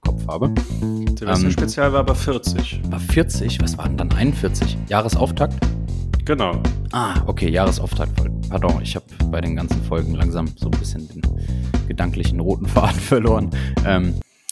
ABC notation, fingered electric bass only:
X:1
M:4/4
L:1/16
Q:1/4=118
K:Ephr
V:1 name="Fingered electric bass" clef=bass
A,,,2 z A,, z A,,, A,,3 z D,,2 A,, z F,,, E,,, | F,,,2 z F,, z F,,, F,,2 E,,,2 B,,,2 E,, z C,, ^G,,, | A,,,3 G,,, A,,,2 z2 E,,2 C,,2 A,,,2 F,,,2- | F,,,3 A,,, G,,,2 z2 E,,,2 B,,,2 G,,,2 ^G,,,2 |
A,,,3 G,,, A,,,2 z2 E,,2 C,,2 A,,,2 F,,,2- | F,,,3 A,,, G,,,2 z2 E,,,2 B,,,2 G,,,2 ^G,,,2 | A,,,3 G,,, A,,,2 z2 E,,2 C,,2 A,,,2 F,,,2 |]